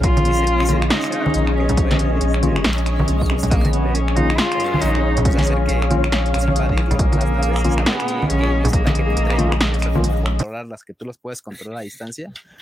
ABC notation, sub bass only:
X:1
M:4/4
L:1/8
Q:"Swing 16ths" 1/4=138
K:Bbphr
V:1 name="Sub bass" clef=bass
B,,,4 z2 B,,,2- | B,,,2 B,,,2 B,,,2 C,,2 | B,,,4 z2 B,,,2- | B,,,2 B,,,3 B,,,3 |
B,,,4 z2 B,,,2- | B,,,2 B,,,6 |]